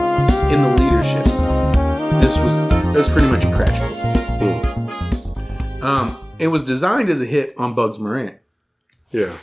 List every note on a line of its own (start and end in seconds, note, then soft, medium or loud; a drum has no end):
0.00 1.71 C#3 medium
0.00 1.70 G#3 medium
0.00 1.70 C4 medium
0.00 1.71 D#4 medium
0.00 0.31 F4 loud
0.00 0.98 F4 medium
0.00 2.67 F4 medium
0.00 0.98 F5 loud
0.00 open hi-hat medium
0.18 0.26 C#3 loud
0.28 0.80 G4 loud
0.28 kick loud
0.28 snare loud
0.28 closed hi-hat medium
0.28 tambourine loud
0.42 0.50 C#2 medium
0.53 0.71 C#3 loud
0.53 open hi-hat medium
0.78 1.04 F4 loud
0.78 kick loud
0.78 closed hi-hat medium
0.90 0.98 C#2 loud
1.01 1.19 C#3 loud
1.01 1.29 C#4 medium
1.01 1.72 D#4 medium
1.01 1.72 D#5 medium
1.01 open hi-hat medium
1.24 1.75 C4 loud
1.24 kick loud
1.24 snare loud
1.24 closed hi-hat medium
1.24 tambourine loud
1.38 1.47 D#2 medium
1.49 1.59 C#2 loud
1.49 open hi-hat medium
1.63 1.71 D2 loud
1.73 1.91 D#2 loud
1.73 2.69 D#3 medium
1.73 2.70 A#3 medium
1.73 2.69 C#4 medium
1.73 2.01 C#4 loud
1.73 2.68 G4 medium
1.73 2.69 G4 medium
1.73 2.68 G5 medium
1.73 kick loud
1.73 closed hi-hat medium
1.98 2.95 D#4 loud
1.98 open hi-hat medium
2.11 2.19 D#3 loud
2.22 kick loud
2.22 snare loud
2.22 closed hi-hat medium
2.22 tambourine medium
2.35 2.43 D#2 loud
2.35 2.42 D#4 medium
2.35 2.42 G4 medium
2.35 2.42 A#4 medium
2.46 2.64 D#3 loud
2.46 open hi-hat medium
2.70 2.80 F2 loud
2.70 3.66 F3 medium
2.70 3.66 C4 medium
2.70 3.65 D#4 medium
2.70 2.78 D#4 medium
2.70 3.66 D#4 medium
2.70 2.78 F4 loud
2.70 3.66 G4 medium
2.70 2.78 A4 loud
2.70 3.66 A4 medium
2.70 3.65 D#5 medium
2.70 kick loud
2.70 closed hi-hat medium
2.83 2.91 F2 medium
2.94 3.03 D#4 medium
2.94 3.03 F4 medium
2.94 3.03 A4 loud
2.94 open hi-hat medium
3.07 3.15 D#2 medium
3.19 3.34 D#4 medium
3.19 3.34 F4 medium
3.19 3.34 A4 loud
3.19 kick loud
3.19 snare medium
3.19 tambourine loud
3.31 3.40 F2 medium
3.31 high tom medium
3.43 3.52 F2 loud
3.43 mid tom loud
3.56 3.64 A1 loud
3.56 floor tom medium
3.66 3.85 A#1 loud
3.66 5.34 G#3 medium
3.66 5.34 A#3 medium
3.66 5.34 C#4 medium
3.66 5.09 F4 medium
3.66 5.09 F5 loud
3.66 kick loud
3.66 crash loud
3.80 3.87 G#4 medium
3.80 3.87 A#4 medium
3.80 3.87 C#5 medium
3.90 open hi-hat medium
4.04 4.12 A#2 loud
4.04 4.13 C#4 medium
4.04 4.13 F4 medium
4.04 4.13 A#4 medium
4.15 4.23 C#4 medium
4.15 4.23 F4 loud
4.15 4.23 A#4 loud
4.15 kick loud
4.15 snare loud
4.15 closed hi-hat soft
4.15 tambourine medium
4.28 4.36 A#1 medium
4.39 4.57 A#2 loud
4.39 4.59 C#4 loud
4.39 4.59 F4 loud
4.39 4.59 A#4 loud
4.39 open hi-hat medium
4.63 4.71 C#4 medium
4.63 4.71 F4 medium
4.63 4.71 G#4 medium
4.63 muted fingered electric bass stroke medium
4.63 kick loud
4.63 closed hi-hat medium
4.76 4.85 A#2 loud
4.87 5.07 C#4 medium
4.87 5.07 F4 medium
4.87 5.07 G#4 loud
4.87 open hi-hat medium
5.00 5.09 F2 medium
5.10 kick loud
5.10 snare loud
5.10 closed hi-hat medium
5.10 tambourine loud
5.25 5.33 F1 medium
5.35 5.45 G#1 loud
5.35 7.51 G#3 medium
5.35 7.51 C4 medium
5.35 7.26 G4 loud
5.35 7.51 G4 medium
5.35 7.26 G5 loud
5.35 open hi-hat medium
5.49 5.57 G1 medium
5.60 5.78 G#1 loud
5.60 kick loud
5.60 closed hi-hat medium
5.83 open hi-hat medium
5.97 6.06 G#2 loud
6.08 kick loud
6.08 snare loud
6.08 closed hi-hat medium
6.08 tambourine loud
6.22 6.30 G#1 medium
6.33 6.50 G#2 loud
6.33 open hi-hat medium
6.57 kick loud
6.57 snare medium
6.70 6.78 C2 medium
6.81 high tom medium
6.95 7.03 G#1 medium
7.05 kick loud
7.05 mid tom medium
7.05 tambourine loud
7.18 7.27 A#1 medium
7.18 mid tom medium
7.30 7.39 F#1 medium
7.30 floor tom loud
7.43 7.51 G1 medium
7.43 floor tom loud